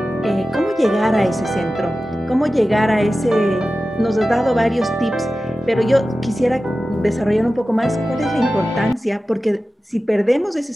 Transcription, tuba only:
0.00 0.22 E1 medium
0.28 0.55 E1 medium
1.03 1.16 E1 medium
1.19 1.43 E1 medium
1.48 1.73 E1 medium
1.79 2.04 E1 medium
2.09 2.34 E2 medium
2.39 2.64 E1 medium
2.69 2.94 E1 medium
3.00 3.25 E1 medium
3.46 3.58 E1 medium
3.61 3.85 E1 medium
3.91 4.16 E1 medium
4.21 4.46 E1 medium
4.51 4.76 E2 medium
4.82 5.06 E1 medium
5.12 5.37 E1 medium
5.42 5.67 E1 medium
5.87 6.00 E1 medium
6.02 6.27 E1 medium
6.32 6.57 E1 medium
6.63 6.88 E1 medium
6.93 7.18 E2 medium
7.23 7.48 E1 medium
7.84 8.09 A1 loud
8.15 8.39 A1 medium
8.45 8.69 A1 medium
8.75 8.93 C2 medium

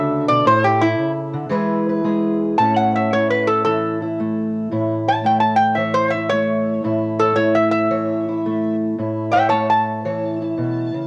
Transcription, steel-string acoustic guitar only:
0.00 0.29 C#3 medium
0.00 0.47 D3 medium
0.00 0.45 A3 medium
0.00 0.46 D4 medium
0.00 0.46 F#4 medium
0.00 1.51 A4 medium
0.29 0.45 B2 medium
0.45 0.98 A2 medium
0.45 0.82 E4 medium
0.83 1.50 E4 medium
0.99 1.35 C#3 medium
1.34 1.49 D3 medium
1.49 2.55 E3 medium
1.49 2.03 G#3 medium
1.49 2.56 E4 medium
1.49 2.04 G#4 medium
1.49 1.88 B4 medium
1.89 2.57 B4 medium
2.04 2.56 G#3 medium
2.04 2.56 G#4 medium
2.58 4.71 A2 medium
2.58 3.12 A3 medium
2.58 6.10 C#4 medium
2.58 3.14 E4 medium
2.58 2.95 C#5 medium
2.95 5.08 C#5 medium
3.13 4.19 A3 medium
3.13 3.66 E4 medium
3.66 5.77 E3 medium
3.66 4.01 E4 medium
4.02 4.72 E4 medium
4.20 5.24 A3 medium
4.71 6.84 A2 medium
4.71 5.24 E4 medium
5.08 5.77 C#5 medium
5.24 6.32 A3 medium
5.24 6.14 E4 medium
5.77 7.90 E3 medium
5.77 7.21 C#5 medium
6.15 6.84 E4 medium
6.32 7.35 A3 medium
6.84 8.97 A2 medium
6.84 7.36 E4 medium
7.22 7.90 C#5 medium
7.36 8.45 A3 medium
7.36 8.26 E4 medium
7.91 8.95 E3 medium
7.91 8.95 C#5 medium
8.29 8.98 E4 medium
8.46 9.51 A3 medium
8.99 10.57 A2 medium
8.99 9.51 E4 medium
9.36 10.04 C#5 medium
9.52 11.07 A3 medium
9.52 10.40 E4 medium
10.05 11.07 E3 medium
10.05 11.07 C#5 medium
10.42 11.07 E4 medium
10.58 10.93 B2 medium
10.94 11.07 C#3 medium

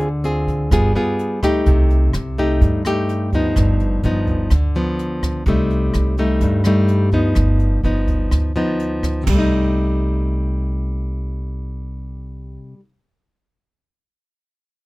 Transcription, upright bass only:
0.00 0.73 D2 medium
0.71 0.93 G1 medium
1.66 2.11 C2 medium
2.14 2.58 C2 medium
2.61 3.52 G2 medium
3.56 4.01 G1 medium
4.04 4.48 G1 medium
4.51 5.42 D2 medium
5.46 5.90 C2 medium
5.94 6.38 C2 medium
6.41 7.32 G2 medium
7.36 7.80 G1 medium
7.83 8.28 G1 medium
8.31 9.22 D2 medium
9.27 12.56 C2 medium

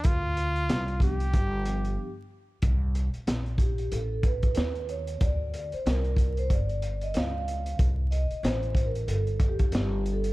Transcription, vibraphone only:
1.00 1.25 F3 medium
1.00 1.25 B3 medium
1.00 1.26 D4 medium
1.00 1.26 G4 medium
1.64 2.05 F3 medium
1.64 2.05 B3 medium
1.64 2.05 D4 medium
1.64 2.06 G4 medium
3.61 3.93 G4 medium
3.93 4.25 A4 medium
4.25 4.85 B4 medium
4.90 5.22 C#5 medium
5.23 5.75 D5 loud
5.74 5.85 C5 medium
5.87 6.39 A#4 medium
6.38 6.51 C5 medium
6.53 7.04 D5 loud
7.03 7.08 D#5 medium
7.17 7.76 F5 medium
8.11 8.44 D#5 medium
8.44 8.88 C5 medium
8.86 9.08 A#4 medium
9.08 9.52 A4 medium
9.49 10.16 G4 medium
10.13 10.33 A4 medium

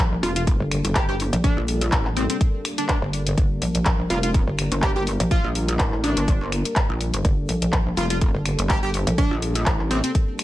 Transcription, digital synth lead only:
0.23 0.31 F4 medium
0.36 0.43 F4 medium
0.95 1.04 G4 medium
1.09 1.16 G4 medium
1.44 1.61 D4 loud
2.17 2.25 C4 medium
2.30 2.37 C4 medium
2.78 2.85 D4 medium
2.89 2.98 D4 medium
4.10 4.19 F4 medium
4.23 4.30 F4 medium
4.83 4.91 G4 medium
4.96 5.03 G4 medium
5.31 5.48 F4 loud
6.04 6.52 D4 medium
7.97 8.06 F4 medium
8.10 8.17 F4 medium
8.70 8.78 G4 medium
8.83 8.90 G4 medium
9.18 9.35 D4 loud
9.91 9.99 C4 medium
10.04 10.11 C4 medium

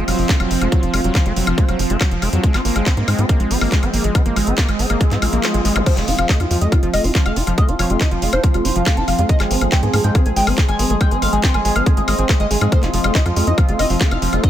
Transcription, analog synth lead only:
5.86 5.92 C5 loud
5.97 6.02 F4 medium
6.08 6.13 F4 medium
6.19 6.24 F4 medium
6.29 6.35 D#5 medium
6.40 6.45 F4 medium
6.51 6.56 F4 medium
6.61 6.67 D#5 loud
6.72 6.77 F4 medium
6.83 6.88 F4 medium
6.93 6.99 D#5 loud
7.04 7.10 F4 medium
7.15 7.20 F4 medium
7.26 7.31 F5 loud
7.36 7.42 F4 medium
7.47 7.53 F4 medium
7.58 7.63 D#5 medium
7.69 7.74 F4 medium
7.79 7.85 C#5 medium
7.90 7.95 F4 medium
8.01 8.06 D#5 medium
8.11 8.17 F4 medium
8.22 8.27 F4 medium
8.33 8.38 C5 loud
8.44 8.49 F4 medium
8.54 8.60 F4 medium
8.65 8.70 C5 medium
8.76 8.81 F4 medium
8.86 8.92 F4 medium
8.97 9.02 A4 medium
9.08 9.13 F4 medium
9.19 9.24 F4 medium
9.29 9.35 D#5 loud
9.40 9.45 G#4 medium
9.51 9.56 G#4 medium
9.61 9.67 G#4 medium
9.72 9.77 G5 loud
9.83 9.88 G#4 medium
9.94 9.99 G#4 medium
10.04 10.10 G5 medium
10.15 10.20 G#4 medium
10.26 10.31 G#4 medium
10.36 10.42 G5 medium
10.47 10.52 G#4 medium
10.58 10.63 G#4 medium
10.69 10.74 G#5 loud
10.79 10.85 G#4 medium
10.90 10.95 G#4 medium
11.01 11.06 G5 medium
11.11 11.17 G#4 medium
11.22 11.27 F5 medium
11.33 11.38 G#4 medium
11.44 11.49 G5 medium
11.54 11.60 G#4 medium
11.65 11.70 G#4 medium
11.76 11.81 F5 loud
11.87 11.92 G#4 medium
11.97 12.02 G#4 medium
12.08 12.13 D#5 medium
12.19 12.24 G#4 medium
12.29 12.35 G#4 medium
12.40 12.45 D#5 loud
12.51 12.56 G#4 medium
12.61 12.67 G#4 medium
12.72 12.77 C5 loud
12.83 12.88 F4 medium
12.94 12.99 F4 medium
13.04 13.10 F4 medium
13.15 13.20 D#5 loud
13.26 13.31 F4 medium
13.36 13.42 F4 medium
13.47 13.52 D#5 loud
13.58 13.63 F4 medium
13.68 13.74 F4 medium
13.79 13.85 D#5 medium
13.90 13.95 F4 medium
14.01 14.06 F4 medium
14.11 14.17 F5 loud
14.22 14.27 F4 medium
14.33 14.38 F4 medium
14.44 14.49 D#5 medium

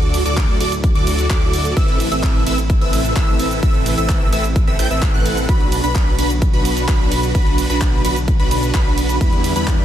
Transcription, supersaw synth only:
0.00 0.23 F#4 medium
0.00 0.23 A4 medium
0.00 0.23 D5 medium
0.26 0.58 F#4 loud
0.26 0.58 A4 medium
0.26 0.58 D5 loud
0.60 0.72 F#4 medium
0.60 0.72 A4 medium
0.60 0.72 D5 loud
0.95 1.27 F#4 medium
0.95 1.27 A4 medium
0.95 1.27 D5 medium
1.30 1.74 F#4 medium
1.30 1.74 A4 medium
1.30 1.74 D5 medium
1.77 2.09 C4 medium
1.77 2.09 E4 medium
1.77 2.09 A4 medium
1.77 2.09 B4 medium
1.77 2.09 E5 medium
2.12 2.44 C4 loud
2.12 2.44 E4 medium
2.12 2.44 A4 medium
2.12 2.44 B4 medium
2.12 2.44 E5 loud
2.46 2.58 C4 medium
2.46 2.58 E4 medium
2.46 2.58 A4 medium
2.46 2.58 B4 medium
2.46 2.58 E5 loud
2.81 3.13 C4 medium
2.81 3.13 E4 medium
2.81 3.13 A4 medium
2.81 3.13 B4 medium
2.81 3.13 E5 medium
3.16 3.60 C4 medium
3.16 3.60 E4 medium
3.16 3.60 A4 medium
3.16 3.60 B4 medium
3.16 3.60 E5 medium
3.63 3.95 C4 medium
3.63 3.95 E4 medium
3.63 3.95 A4 medium
3.63 3.95 B4 medium
3.63 3.95 E5 medium
3.98 4.30 C4 loud
3.98 4.30 E4 medium
3.98 4.30 A4 medium
3.98 4.30 B4 medium
3.98 4.30 E5 loud
4.33 4.44 C4 medium
4.33 4.44 E4 medium
4.33 4.44 A4 medium
4.33 4.44 B4 medium
4.33 4.44 E5 loud
4.67 4.77 C4 medium
4.67 4.77 E4 medium
4.67 4.77 A4 medium
4.67 4.77 B4 medium
4.67 4.77 E5 medium
4.79 4.88 C4 loud
4.79 4.88 E4 loud
4.79 4.88 A4 medium
4.79 4.88 B4 loud
4.79 4.88 G5 loud
4.91 5.11 C4 medium
4.91 5.11 E4 medium
4.91 5.11 A4 medium
4.91 5.11 B4 medium
4.91 5.11 E5 medium
5.14 5.46 C4 medium
5.14 5.46 E4 medium
5.14 5.46 A4 medium
5.14 5.46 B4 medium
5.14 5.46 F#5 medium
5.49 5.81 D4 medium
5.49 5.81 F#4 medium
5.49 5.81 B4 medium
5.84 6.16 D4 loud
5.84 6.16 F#4 medium
5.84 6.16 B4 loud
6.19 6.31 D4 medium
6.19 6.31 F#4 medium
6.19 6.31 B4 loud
6.53 6.86 D4 medium
6.53 6.86 F#4 medium
6.53 6.86 B4 medium
6.88 7.32 D4 medium
6.88 7.32 F#4 medium
6.88 7.32 B4 medium
7.35 7.67 D4 medium
7.35 7.67 F#4 medium
7.35 7.67 B4 medium
7.70 8.02 D4 loud
7.70 8.02 F#4 medium
7.70 8.02 B4 loud
8.05 8.17 D4 medium
8.05 8.17 F#4 medium
8.05 8.17 B4 loud
8.39 8.72 D4 medium
8.39 8.72 F#4 medium
8.39 8.72 B4 medium
8.74 9.18 D4 medium
8.74 9.18 F#4 medium
8.74 9.18 B4 loud
9.21 9.53 G3 medium
9.21 9.53 B3 medium
9.21 9.53 D4 medium
9.21 9.53 E4 medium
9.21 9.53 B4 medium
9.56 9.85 G3 loud
9.56 9.85 B3 medium
9.56 9.85 D4 medium
9.56 9.85 E4 medium
9.56 9.85 B4 loud

